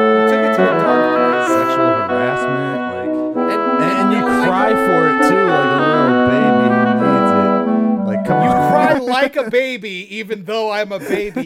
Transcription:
Already playing: A2 A3 A4 F#5
0.30 E5
0.57 F#2 F#3 F#4
0.72 E2 E3 E4
0.86 B2 B3 D#4 D#5 F#5
1.16 B3 E4 F#5
1.33 F#4
1.47 C3 E4 C5 E5
1.78 E4 E5
2.09 B2 B3 F#4 B4 E5
2.41 B3 E5
2.72 B2 B3 D#5
3.04 D#4 D#5
3.35 E2 B3 E4 G5
3.66 B3 C4 G5
3.97 E2 B3 G5
4.26 B3 G4 G5
4.42 B4
4.57 A2 C4 A4 F#5
4.88 C4 F#5
5.18 A2 C4 D4 F#5
5.48 C4 F#4 F#5
5.79 B2 B3 D#4 D#5
5.94 E4
6.09 F#4
6.39 A3 F#5
6.70 G4
6.85 F#4
7.00 E2 G3 B3 E4 G5
7.64 A3
7.96 G3
8.13 E5
8.27 B2 D3 D4 B4 F#5
8.42 F#3 B3 D5
8.57 D3 D4 B4
8.74 F#3 B3 D5
8.88 C#3 E4 A#4 A#5

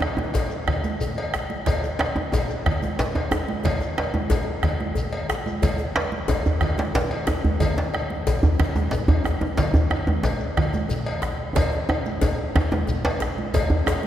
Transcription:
0.00 bombo rim, cowbell, djembe tone, high conga
0.17 bombo rim, djembe tone, high conga
0.34 cowbell, djembe slap, djembe tone, djembe bass, shekere
0.50 djembe slap, shekere
0.67 bombo rim, bombo low, cowbell, high conga, low conga
0.84 djembe tone, high conga, shekere
1.00 high conga, djembe bass, shekere
1.17 cowbell, high conga
1.34 bombo rim, djembe slap, djembe tone
1.50 djembe slap, high conga
1.66 bombo rim, bombo low, cowbell, low conga, djembe bass, shekere
1.83 bombo rim, high conga, djembe tone, shekere
1.99 bombo rim, cowbell, djembe slap, high conga
2.16 bombo rim, djembe tone, high conga
2.32 cowbell, djembe slap, djembe tone, djembe bass, shekere
2.50 djembe slap, shekere
2.66 bombo rim, bombo low, cowbell, high conga, low conga
2.82 high conga, djembe tone, shekere
2.99 djembe slap, high conga, djembe bass, shekere
3.15 cowbell, djembe tone, high conga
3.31 bombo rim, djembe slap, djembe tone
3.48 djembe slap, high conga
3.64 bombo low, cowbell, djembe slap, high conga, djembe bass, low conga, shekere
3.80 bombo rim, djembe slap, djembe tone, shekere
3.98 bombo rim, cowbell, djembe slap
4.14 djembe tone, high conga
4.30 bombo rim, cowbell, djembe slap, djembe tone, high conga, djembe bass, shekere
4.63 bombo rim, bombo low, cowbell, high conga, low conga
4.80 high conga
4.95 djembe bass, shekere
5.13 cowbell
5.29 bombo rim, djembe slap, djembe tone, high conga, shekere
5.46 high conga, shekere
5.62 bombo rim, bombo low, cowbell, djembe bass, low conga, shekere
5.78 bombo rim, djembe tone, high conga, shekere
5.96 bombo rim, cowbell, djembe slap, high conga
6.12 bombo rim, high conga
6.28 cowbell, djembe slap, djembe tone, djembe bass, shekere
6.45 djembe slap, djembe bass, shekere
6.61 bombo rim, bombo low, cowbell, high conga, low conga
6.78 djembe slap, high conga, djembe tone, shekere
6.94 djembe slap, high conga, djembe bass, shekere
7.11 cowbell, high conga
7.27 bombo rim, djembe slap, djembe tone
7.44 djembe slap, high conga, djembe bass
7.60 bombo rim, bombo low, cowbell, djembe bass, low conga, shekere
7.77 bombo rim, djembe slap, djembe tone, high conga, shekere
7.94 bombo rim, cowbell, high conga
8.10 bombo rim, high conga
8.27 cowbell, djembe slap, djembe tone, djembe bass, shekere
8.43 djembe slap, djembe bass, shekere
8.59 bombo rim, bombo low, cowbell, djembe tone, high conga, low conga
8.75 djembe tone, high conga, shekere
8.91 djembe slap, high conga, djembe bass, shekere
9.08 cowbell, high conga, djembe bass
9.24 bombo rim, djembe slap, djembe tone
9.26 djembe tone
9.41 djembe slap, djembe tone, high conga
9.57 bombo rim, bombo low, cowbell, djembe slap, djembe bass, low conga, shekere
9.74 bombo rim, djembe tone, high conga, djembe bass, shekere
9.91 bombo rim, cowbell, djembe tone, high conga
10.07 bombo rim, djembe tone, high conga
10.23 cowbell, djembe slap, djembe tone, djembe bass, shekere
10.40 djembe slap, shekere
10.57 bombo rim, bombo low, cowbell, high conga, low conga
10.73 djembe tone, high conga, shekere
10.89 djembe bass, shekere
11.06 cowbell, high conga
11.22 bombo rim, djembe slap, djembe tone
11.39 djembe slap
11.55 bombo low, cowbell, djembe tone, djembe bass, low conga, shekere
11.72 djembe tone, high conga
11.89 bombo rim, cowbell, djembe slap, djembe tone, high conga
12.06 bombo rim, high conga, shekere
12.21 cowbell, djembe slap, djembe tone, high conga, djembe bass, shekere
12.39 bombo rim
12.55 bombo rim, bombo low, cowbell, djembe slap, djembe tone, low conga
12.71 bombo rim, djembe tone, high conga
12.87 bombo rim, djembe slap, djembe bass, shekere
13.05 cowbell, djembe slap
13.20 bombo rim, djembe slap, djembe tone, shekere
13.38 high conga
13.54 bombo rim, bombo low, cowbell, low conga, djembe bass, shekere
13.70 high conga, djembe bass
13.86 bombo rim, cowbell, djembe slap, djembe tone
14.03 high conga

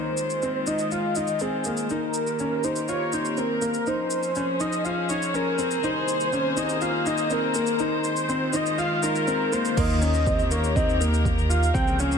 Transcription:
Already playing: D#3 A#3 D#4 G#4 C5
0.03 G#3 F4
0.17 shaker
0.30 shaker
0.42 C4, shaker
0.67 D#4 D#5, shaker
0.79 shaker
0.91 F4 F5, shaker
1.15 D#4 D#5, shaker
1.27 shaker
1.39 C4 G#4, shaker
1.64 A#3, shaker
1.77 shaker
1.90 D#4 A#4, shaker
1.99 A#3
2.08 G4
2.14 shaker
2.27 shaker
2.39 C#4, shaker
2.43 A#4
2.64 D#4 C5, shaker
2.76 shaker
2.88 F4 C#5, shaker
3.13 D#4 C5, shaker
3.25 shaker
3.37 C4 A#4, shaker
3.62 A#3, shaker
3.74 shaker
3.86 F3 D#4 C5, shaker
3.94 C#4
4.10 shaker
4.23 G#4, shaker
4.35 C#4, shaker
4.41 C5
4.60 D#4 D#5, shaker
4.72 shaker
4.84 F4 F5, shaker
5.09 D#4 C#5, shaker
5.22 shaker
5.34 C#4 A#4, shaker
5.58 C4, shaker
5.71 shaker
5.83 C2 D#3 D#4 C5, shaker
6.04 A#3
6.08 shaker
6.20 shaker
6.33 C#4, shaker
6.57 D#4 D#5, shaker
6.69 shaker
6.81 F4 F5, shaker
7.06 D#4 D#5, shaker
7.18 shaker
7.30 C4 A#4, shaker
7.54 A#3, shaker
7.66 shaker
7.79 D#4 C5, shaker
8.02 G#3, shaker
8.16 F4, shaker
8.29 C4, shaker
8.53 D#4 D#5, shaker
8.66 shaker
8.78 F4 F5, shaker
9.03 D#4 A#4, shaker
9.15 shaker
9.27 C4, shaker
9.52 A#3 C5, shaker
9.65 shaker
9.77 D#2 A#3 D#5, kick, crash, shaker
9.81 A#3
9.90 A#4, shaker
10.02 C#4 G4, shaker
10.14 shaker
10.27 C4, kick, shaker
10.39 shaker
10.51 A#3 C#5, shaker
10.64 shaker
10.76 C4 D#5, kick, shaker
10.89 shaker
11.00 A#3, shaker
11.14 shaker
11.25 kick, shaker
11.39 shaker
11.49 F4 F5, shaker
11.63 shaker
11.74 C#2 F3 C4 G5, kick, shaker
11.83 C#4 G#4
11.87 shaker
11.99 C#4 C5 F5, shaker
12.12 shaker

